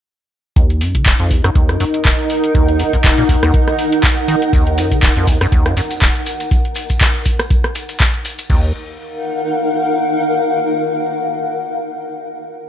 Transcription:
0.56 D#2 D#4, kick, closed hi-hat
0.70 closed hi-hat
0.80 F#2 A#4, open hi-hat
0.95 D#3, kick, closed hi-hat
1.06 D#1, kick, clap, closed hi-hat
1.20 F2, closed hi-hat
1.31 D#2, kick, open hi-hat
1.44 F#2, cross-stick, closed hi-hat
1.55 D#2, kick, closed hi-hat
1.69 F#2 F#5, cross-stick, closed hi-hat
1.80 F#2, open hi-hat
1.94 closed hi-hat
2.05 D#1, kick, clap, closed hi-hat
2.19 closed hi-hat
2.30 open hi-hat
2.44 closed hi-hat
2.55 D#2, kick, closed hi-hat
2.69 closed hi-hat
2.79 F#2, open hi-hat
2.93 F2, kick, closed hi-hat
3.04 D#1, kick, clap, closed hi-hat
3.18 A#2, closed hi-hat
3.29 D#2, kick, open hi-hat
3.43 D#2, cross-stick, closed hi-hat
3.54 kick, closed hi-hat
3.68 cross-stick, closed hi-hat
3.79 open hi-hat
3.92 closed hi-hat
4.03 kick, clap, closed hi-hat
4.17 closed hi-hat
4.28 D#3, open hi-hat
4.42 closed hi-hat
4.53 D#2, kick, closed hi-hat, maracas
4.67 closed hi-hat
4.78 F#2, open hi-hat, maracas
4.91 D#3, kick, closed hi-hat, maracas
5.03 D#1, kick, clap, closed hi-hat, maracas
5.16 F2, closed hi-hat
5.27 D#2, kick, open hi-hat, maracas
5.41 F#2, cross-stick, closed hi-hat, maracas
5.52 D#2, kick, closed hi-hat, maracas
5.66 F#2, cross-stick, closed hi-hat
5.77 F#2, open hi-hat, maracas
5.91 closed hi-hat, maracas
6.01 D#1, kick, clap, closed hi-hat, maracas
6.15 closed hi-hat
6.26 open hi-hat, maracas
6.40 closed hi-hat, maracas
6.51 kick, closed hi-hat, maracas
6.65 closed hi-hat
6.75 open hi-hat, maracas
6.89 kick, closed hi-hat, maracas
7.00 kick, clap, closed hi-hat, maracas
7.15 closed hi-hat
7.25 kick, open hi-hat, maracas
7.39 cross-stick, closed hi-hat, maracas
7.50 kick, closed hi-hat, maracas
7.64 cross-stick, closed hi-hat
7.75 open hi-hat, maracas
7.89 closed hi-hat, maracas
8.00 kick, clap, closed hi-hat, maracas
8.14 closed hi-hat
8.25 open hi-hat, maracas
8.38 closed hi-hat, maracas
8.50 D#2 D#4, kick, crash
8.58 A#4
8.66 F5
8.73 F#5

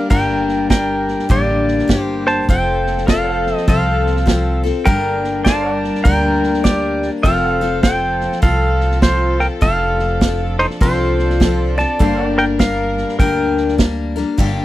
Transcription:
Already playing: G3 A#3 D4 G4 A#4
0.10 G1 G2 D3 G3 A#3 D4 G4 A#4 G5, kick, snare
0.49 snare
0.70 G3 A#3 D4 G4 A#4 G5, kick, snare, hi-hat pedal
1.08 snare
1.19 snare
1.29 A1 G2 D3 G3 A#3 D4 G4 D5, kick, snare
1.68 snare
1.79 snare
1.88 G1 G3 A#3 D4 G4, kick, snare, hi-hat pedal
2.02 C5
2.27 C5 A5, snare
2.49 F1 F3 C4 F4 A4 C5 G5, kick, snare
2.87 snare
2.98 snare
3.07 F3 C4 F4 A4 A#4 D5 F5 G5, kick, snare, hi-hat pedal
3.27 A4
3.33 C5 F5
3.46 snare
3.56 D#5, snare
3.67 C2 F3 C4 F4 A4 F5, kick, snare
4.06 snare
4.17 snare
4.26 F3 C4 F4 A4, kick, snare, hi-hat pedal
4.64 C4 F4 A4, snare
4.85 G1 G2 D3 G3 A#3 D4 A#4 G5, kick, snare
5.24 snare
5.44 G3 A#3 D4 A4 A#4 C5 D5 A5, kick, snare, hi-hat pedal
5.49 F5
5.67 A#4
5.73 D5 G5
5.84 snare
5.95 snare
6.04 D2 G2 D3 G3 A#3 D4 A#4 G5, kick, snare
6.43 snare
6.54 snare
6.64 G3 A#3 D4 G4 A#4 D5, kick, snare, hi-hat pedal
7.02 snare
7.23 F1 F3 C4 F4 A4 A#4 C5 F5 G5, kick, snare
7.43 A4
7.51 F5
7.61 C4 F4 A4, snare
7.83 F3 C4 F4 A4 C5 G5, kick, snare, hi-hat pedal
8.21 snare
8.32 snare
8.42 C2 F3 C4 F4 A4 F5, kick, snare
8.81 snare
8.92 snare
9.02 F3 C4 F4 A4 C5, kick, snare, hi-hat pedal
9.40 A#4 G5, snare
9.61 F1 F3 C4 D4 F4 A4 F5, kick, snare
9.99 snare
10.21 F3 C4 F4 A4, kick, snare, hi-hat pedal
10.59 D#4 C5, snare
10.70 snare
10.81 C2 F3 C4 F4 A4 C5, kick, snare
11.19 snare
11.30 snare
11.40 F3 C4 F4 A4, kick, snare, hi-hat pedal
11.78 C4 F4 A4 D5 A5, snare
11.99 G1 G2 D3 G3 A#3 D4 A4 A#4 C5 F5, kick, snare
12.21 A#4
12.27 D5 G5
12.38 A#4 G5, snare
12.59 G3 A#3 D4 A#4 F5, kick, snare, hi-hat pedal
12.98 snare
13.09 snare
13.19 D2 G2 D3 G3 A#3 D4 A#4 G5, kick, snare
13.57 snare
13.68 snare
13.78 G3 A#3 D4 A#4, kick, snare, hi-hat pedal
14.16 G3 A#3 D4 A#4, snare
14.38 G1 G2 D3 G3 A#3 D4 G4, kick, snare, crash

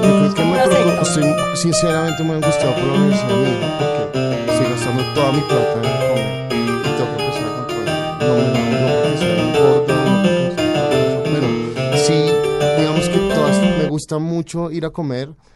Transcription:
0.03 G3 D#5
0.37 G#3 A#4
0.55 C5
0.71 F3 D5
0.88 D#5
1.05 F5
1.22 D#5
1.38 D5
1.73 D#5
1.90 G5
2.08 F5
2.42 D3 D5
2.61 D#3
2.77 F3
2.94 G3
3.11 G#3
3.29 G3
3.45 F3
3.61 D#3
3.79 D3
4.14 C3
4.31 A#2
4.48 A#2 D#4
4.64 F4
4.81 G4
4.99 G#4
5.16 D#3 A#4
5.34 G#4
5.49 D3 G4
5.83 C3 G#4
6.01 C5
6.16 A#4
6.50 A#2 G#4
6.67 G4
6.84 D3 F4
7.19 G#4
7.36 D#4
7.69 F4
7.86 D#3 G4
8.20 D3
8.37 C3
8.54 A#2 F4
8.71 C3
8.87 D3
9.04 D#3
9.21 F3 A#4
9.38 D#3
9.54 D3 A4
9.89 D#3 G4
10.06 G3
10.24 F3
10.58 D#3 F4
10.75 D3
10.91 C3 A4
11.25 D#3
11.42 A#2
11.76 C3
11.92 D3 A#4
12.27 A4
12.44 G4
12.60 D3 D5
12.77 D#3
12.96 F3
13.13 G3
13.30 A3 C5
13.46 G3
13.62 F3

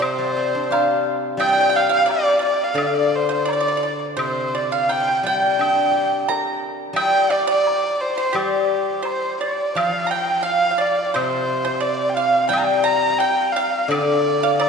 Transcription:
Already playing: G3
0.00 C3 C5, high woodblock
0.18 G3
0.36 C4
0.55 D4
0.71 G4 F5, low woodblock
1.37 G3 G5, high woodblock
1.48 G5
1.53 G5
1.61 G5
1.70 G5
1.75 F5 G5
1.89 F5
1.93 F5
2.06 D5, low woodblock
2.11 D5
2.39 D5
2.45 D5
2.64 F5
2.74 D3 D5, high woodblock
2.82 D5
2.87 F5
2.95 D5
3.16 C5
3.29 C5
3.34 C5
3.45 D5, low woodblock
3.51 D5
3.61 D5
3.68 D5
3.77 D5
3.83 D5
4.17 C3 C5, high woodblock
4.23 C5
4.55 D5
4.72 F5
4.89 G5, low woodblock
5.23 G3 G5
5.59 D4, high woodblock
5.91 G4
6.28 A#4 A#5, low woodblock
6.93 G3 G5, high woodblock
6.98 G5
7.30 D5
7.47 D5
7.67 low woodblock
8.01 C5
8.17 C5
8.33 G3 G4, high woodblock
9.03 C5, low woodblock
9.07 C5
9.41 D5
9.75 F3 F5, high woodblock
10.07 A#5
10.11 G5
10.43 F5
10.71 F5
10.78 D5
11.14 C3 C5, high woodblock
11.65 C5
11.80 D5
12.09 G5
12.15 F5
12.49 G3 G5
12.53 high woodblock
12.59 A#5
12.65 G5
12.84 A#5
13.18 G5
13.52 F5
13.56 F5
13.88 D3 D5, high woodblock
14.43 F5
14.58 D5, high woodblock, low woodblock

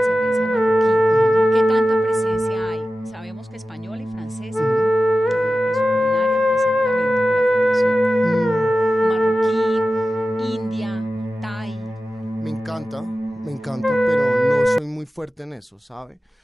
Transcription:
Already playing: A2 B4
0.46 B4
0.57 A4
3.20 A2
4.53 A4
5.28 B4
5.76 C5
6.86 B4
8.34 A#4
8.52 A4
13.84 C5
13.91 B4

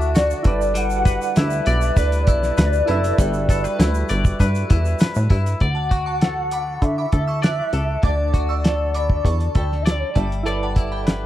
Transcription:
Already playing: D2 D3 A3 D4 E4 F#4 A4 D5 E5
0.01 shaker
0.15 F#4 D5, snare, closed hi-hat, shaker
0.31 shaker
0.43 G1 G3 D4 E4 A4 B4, kick, closed hi-hat
0.47 D5
0.61 shaker
0.74 G3 F#5, closed hi-hat, shaker
0.90 shaker
1.05 B4, kick, closed hi-hat, shaker
1.22 shaker
1.36 D2 E4 E5, snare, closed hi-hat, shaker
1.50 shaker
1.66 B1 D5, closed hi-hat, shaker
1.81 shaker
1.97 D2 B4 D5, kick, closed hi-hat, shaker
2.12 closed hi-hat, shaker
2.27 B1 E4, kick, closed hi-hat, shaker
2.43 snare, shaker
2.58 D2 B4, snare, closed hi-hat, shaker
2.73 shaker
2.86 F#1 E4 F#4 A4 B4, closed hi-hat
2.91 E5
3.04 closed hi-hat, shaker
3.18 G1 G3, kick, closed hi-hat, shaker
3.34 shaker
3.49 A4, kick, closed hi-hat, shaker
3.64 B4, shaker
3.79 D2 E4, snare, closed hi-hat, shaker
3.94 shaker
4.09 G1 D5, closed hi-hat, shaker
4.25 kick, shaker
4.40 G2 B4, kick, closed hi-hat, shaker
4.55 closed hi-hat, shaker
4.70 E2 E4, kick, closed hi-hat, shaker
4.85 shaker
4.99 A2 B4, snare, closed hi-hat, shaker
5.15 A2, shaker
5.30 G2 E4, kick, closed hi-hat
5.46 closed hi-hat, shaker
5.60 D2 D5 F#5, kick, closed hi-hat
5.75 F#5 A5
5.91 F#4, kick, closed hi-hat
6.06 A5 C#6
6.21 A4, snare, closed hi-hat
6.51 B5 D6, closed hi-hat
6.82 D3 E5, kick, closed hi-hat
6.98 B5 D6
7.12 D2 A4, kick, closed hi-hat
7.28 C#6 E6
7.42 D5 D6 F#6, snare, closed hi-hat
7.73 C#2 A4, closed hi-hat
8.03 D2 D3 D5 A5 D6, kick, closed hi-hat
8.34 F#4, kick, closed hi-hat
8.49 C#6 E6
8.64 A4, snare, closed hi-hat
8.94 B5 D6, closed hi-hat
9.10 kick
9.24 E2 A5 C#6, kick, closed hi-hat
9.40 closed hi-hat
9.55 D2 A4 G5 B5, kick, closed hi-hat
9.72 snare
9.82 D5 E5, closed hi-hat
9.87 D5, snare
9.99 C#5
10.10 D5
10.15 G1 G3 E5 A5, kick, closed hi-hat
10.32 closed hi-hat
10.43 G3 E4 A4 B4 D5, closed hi-hat
10.48 D5
10.63 F#5 A5
10.76 E4, kick, closed hi-hat
10.92 G5 B5
11.07 B4, snare, closed hi-hat

